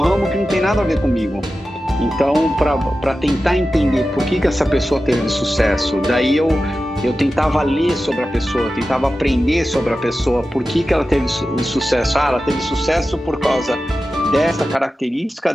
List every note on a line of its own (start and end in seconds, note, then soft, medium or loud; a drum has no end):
0.04 0.49 G2 medium
0.04 0.27 C3 medium
0.04 0.28 E3 medium
0.04 0.28 G3 medium
0.04 0.27 C4 medium
0.04 0.26 E4 medium
0.04 0.28 C5 medium
0.04 3.70 C5 medium
0.04 0.26 C5 medium
0.04 3.70 E5 medium
0.04 kick loud
0.04 open hi-hat medium
0.25 0.50 C4 medium
0.25 0.51 E4 medium
0.25 0.50 C5 medium
0.25 0.50 E5 loud
0.29 0.49 G3 soft
0.49 0.95 A2 medium
0.49 0.74 G3 medium
0.49 0.73 C4 medium
0.49 0.72 E4 medium
0.49 0.72 C5 medium
0.49 0.73 D5 medium
0.49 snare loud
0.72 1.20 G3 soft
0.72 1.19 C4 medium
0.72 1.18 E4 medium
0.72 1.16 C5 medium
0.72 1.17 C5 medium
0.72 kick medium
0.96 1.41 G2 medium
0.96 kick loud
0.96 open hi-hat soft
1.19 1.43 G3 soft
1.19 1.42 C4 medium
1.19 1.42 E4 medium
1.19 1.42 C5 medium
1.43 1.87 F#2 medium
1.43 1.89 C4 medium
1.43 1.89 E4 medium
1.43 1.90 C5 medium
1.43 snare loud
1.43 open hi-hat soft
1.65 1.89 A5 medium
1.88 2.34 E2 medium
1.88 2.12 C3 medium
1.88 2.12 E3 medium
1.88 2.12 G3 medium
1.88 2.12 C4 medium
1.88 2.12 E4 medium
1.88 2.11 C5 medium
1.88 2.10 G5 medium
1.88 kick loud
1.88 open hi-hat medium
2.11 2.34 G3 soft
2.11 2.34 C4 soft
2.11 2.35 E4 medium
2.11 2.35 C5 medium
2.11 2.33 B5 loud
2.35 2.80 D2 medium
2.35 2.58 G3 medium
2.35 2.58 C4 medium
2.35 2.57 E4 medium
2.35 2.56 C5 medium
2.35 2.59 A5 medium
2.35 snare loud
2.35 open hi-hat medium
2.58 3.05 G3 soft
2.58 3.04 C4 medium
2.58 3.03 E4 medium
2.58 3.02 C5 medium
2.58 3.01 G5 medium
2.58 kick medium
2.81 3.26 C2 medium
2.81 kick loud
2.81 open hi-hat medium
3.04 3.27 G3 soft
3.04 3.27 C4 medium
3.04 3.27 E4 medium
3.04 3.27 C5 medium
3.27 3.72 B1 medium
3.27 3.72 G3 medium
3.27 3.74 C4 medium
3.27 3.74 E4 medium
3.27 3.74 C5 medium
3.27 snare loud
3.27 open hi-hat medium
3.50 3.96 E5 loud
3.73 3.95 G1 medium
3.73 3.96 G3 medium
3.73 3.97 D4 medium
3.73 3.97 G4 medium
3.73 3.96 B4 medium
3.73 3.94 C5 medium
3.73 3.99 E5 medium
3.73 kick loud
3.73 open hi-hat medium
3.94 5.56 B4 medium
3.94 4.20 B4 medium
3.94 4.20 D5 medium
3.94 muted upright bass stroke soft
3.98 4.19 D4 soft
3.98 4.20 G4 soft
3.98 5.57 D5 medium
4.19 4.64 C2 medium
4.19 4.43 G3 medium
4.19 4.43 D4 medium
4.19 4.42 G4 medium
4.19 4.41 B4 medium
4.19 4.65 F#5 loud
4.19 snare loud
4.19 open hi-hat medium
4.42 4.91 D4 soft
4.42 4.89 G4 medium
4.42 4.88 B4 medium
4.42 kick medium
4.65 5.10 B1 medium
4.65 5.11 E5 medium
4.65 kick loud
4.65 open hi-hat medium
4.89 5.12 D4 soft
4.89 5.12 G4 medium
4.89 5.12 B4 medium
5.11 5.56 C2 medium
5.11 5.58 G3 medium
5.11 5.59 D4 medium
5.11 5.59 G4 medium
5.11 5.59 B4 medium
5.11 5.56 D5 medium
5.11 snare loud
5.11 open hi-hat soft
5.57 6.03 D2 medium
5.57 5.81 D3 medium
5.57 5.82 A3 medium
5.57 5.81 D4 medium
5.57 5.81 F#4 medium
5.57 5.79 A4 medium
5.57 5.83 B4 medium
5.57 6.03 D5 medium
5.57 6.50 D5 medium
5.57 kick loud
5.57 open hi-hat medium
5.80 6.02 D4 soft
5.80 6.04 F#4 medium
5.80 6.04 A4 medium
5.80 6.49 A4 medium
6.03 6.49 F#2 loud
6.03 6.27 A3 medium
6.03 6.27 D4 medium
6.03 6.26 F#4 medium
6.03 6.24 A4 medium
6.03 6.52 D5 loud
6.03 snare loud
6.03 open hi-hat medium
6.26 6.49 D4 soft
6.26 6.50 F#4 medium
6.26 6.50 A4 medium
6.49 6.72 G2 medium
6.49 6.73 G3 medium
6.49 6.73 D4 medium
6.49 6.72 G4 medium
6.49 7.42 A4 medium
6.49 6.72 A4 medium
6.49 7.42 D5 medium
6.49 7.15 G5 medium
6.49 kick loud
6.49 open hi-hat medium
6.73 6.95 D4 soft
6.73 6.96 G4 soft
6.73 6.96 A4 medium
6.73 muted upright bass stroke soft
6.95 7.41 A2 medium
6.95 7.41 G3 medium
6.95 7.42 D4 medium
6.95 7.42 G4 medium
6.95 7.43 A4 medium
6.95 snare medium
7.20 mid tom loud
7.31 floor tom medium
7.42 7.64 G2 medium
7.42 7.89 G3 medium
7.42 7.89 D4 medium
7.42 7.89 G4 medium
7.42 7.67 A4 medium
7.42 7.89 B4 medium
7.42 9.26 D5 medium
7.42 kick loud
7.42 closed hi-hat medium
7.66 9.25 B4 medium
7.66 muted upright bass stroke soft
7.88 8.34 F#2 medium
7.88 8.35 D4 medium
7.88 8.35 G4 medium
7.88 8.35 B4 medium
7.88 snare loud
7.88 closed hi-hat medium
8.12 8.24 A5 medium
8.12 closed hi-hat medium
8.24 8.35 G5 medium
8.34 8.80 G2 medium
8.34 8.58 G3 medium
8.34 8.58 D4 medium
8.34 8.58 G4 medium
8.34 8.57 B4 medium
8.34 8.46 E5 medium
8.34 kick loud
8.34 closed hi-hat medium
8.47 8.58 D5 medium
8.58 8.81 D4 soft
8.58 8.82 G4 soft
8.58 8.69 B4 medium
8.58 8.82 B4 medium
8.69 8.81 A4 medium
8.81 9.26 E2 medium
8.81 9.04 G3 medium
8.81 9.05 D4 medium
8.81 9.05 G4 medium
8.81 9.26 B4 medium
8.81 9.04 B4 medium
8.81 snare loud
8.81 closed hi-hat medium
9.04 9.28 D4 soft
9.04 9.28 G4 soft
9.04 9.28 B4 medium
9.04 kick medium
9.04 closed hi-hat medium
9.27 9.72 D2 medium
9.27 9.74 D3 medium
9.27 9.74 A3 medium
9.27 9.74 E4 medium
9.27 9.75 F#4 medium
9.27 9.76 A4 medium
9.27 kick loud
9.27 closed hi-hat medium
9.73 10.18 B1 medium
9.73 10.20 A3 medium
9.73 10.20 E4 medium
9.73 10.20 F#4 medium
9.73 10.21 A4 medium
9.73 9.99 B4 medium
9.73 11.12 D5 medium
9.73 snare loud
9.73 closed hi-hat medium
9.97 11.11 A4 medium
9.97 closed hi-hat medium
10.20 10.64 A1 medium
10.20 10.43 A3 medium
10.20 10.43 E4 medium
10.20 10.43 F#4 medium
10.20 10.42 A4 medium
10.20 kick loud
10.20 closed hi-hat medium
10.43 10.66 E4 medium
10.43 10.67 F#4 soft
10.43 10.66 A4 medium
10.65 11.10 G1 medium
10.65 10.90 A3 medium
10.65 10.89 E4 medium
10.65 10.88 F#4 medium
10.65 10.87 A4 medium
10.65 snare loud
10.65 closed hi-hat medium
10.88 11.12 E4 soft
10.88 11.12 F#4 medium
10.88 11.12 A4 medium
10.88 kick medium
10.88 closed hi-hat medium
11.11 11.57 A1 medium
11.11 11.58 A2 medium
11.11 11.59 E3 medium
11.11 11.57 A3 medium
11.11 11.57 C#4 medium
11.11 11.58 E4 medium
11.11 12.95 A4 medium
11.11 11.59 A4 medium
11.11 12.96 C#5 medium
11.11 kick loud
11.11 closed hi-hat medium
11.57 12.03 B1 medium
11.57 12.03 A3 medium
11.57 12.03 C#4 medium
11.57 12.04 E4 medium
11.57 12.05 A4 medium
11.57 snare loud
11.57 closed hi-hat medium
11.81 11.93 A5 loud
11.81 closed hi-hat medium
11.93 12.04 G5 medium
12.03 12.49 C#2 medium
12.03 12.27 A3 medium
12.03 12.27 C#4 medium
12.03 12.27 E4 medium
12.03 12.25 A4 medium
12.03 12.16 E5 medium
12.03 kick loud
12.03 closed hi-hat medium
12.16 12.27 C5 medium
12.27 12.48 A3 soft
12.27 12.49 C#4 soft
12.27 12.50 E4 soft
12.27 12.50 A4 medium
12.27 12.39 B4 medium
12.39 12.50 A4 medium
12.49 12.72 E2 medium
12.49 12.73 A3 medium
12.49 12.74 C#4 medium
12.49 12.73 E4 medium
12.49 12.96 A4 medium
12.49 12.72 A4 medium
12.49 snare loud
12.49 closed hi-hat medium
12.73 12.96 A3 soft
12.73 12.97 C#4 soft
12.73 12.97 E4 soft
12.73 12.97 A4 medium
12.73 muted upright bass stroke soft
12.73 kick medium
12.73 closed hi-hat medium
12.96 13.41 D2 medium
12.96 13.43 D3 medium
12.96 13.41 A3 medium
12.96 13.43 D4 medium
12.96 13.43 F#4 medium
12.96 13.43 A4 medium
12.96 kick loud
12.96 closed hi-hat medium
13.41 13.87 E2 medium
13.41 13.87 A3 medium
13.41 13.88 D4 medium
13.41 13.88 F#4 medium
13.41 14.76 A4 medium
13.41 13.88 A4 medium
13.41 13.62 C#5 medium
13.41 13.66 B5 loud
13.41 snare loud
13.41 closed hi-hat medium
13.62 14.76 D5 medium
13.66 13.89 A5 medium
13.66 closed hi-hat medium
13.88 14.34 F#2 medium
13.88 14.11 A3 medium
13.88 14.11 D4 medium
13.88 14.11 F#4 medium
13.88 14.09 A4 medium
13.88 14.12 E5 medium
13.88 kick loud
13.88 snare medium
14.01 snare medium
14.11 14.34 D4 soft
14.11 14.35 F#4 soft
14.11 14.34 A4 soft
14.11 14.35 D5 medium
14.11 snare medium
14.24 snare medium
14.34 14.76 A2 medium
14.34 14.58 A3 medium
14.34 14.58 D4 medium
14.34 14.57 F#4 medium
14.34 14.56 A4 medium
14.34 14.58 B4 medium
14.34 snare medium
14.47 snare medium
14.57 14.76 D4 soft
14.57 14.76 F#4 soft
14.57 14.76 A4 medium
14.57 snare medium
14.70 snare medium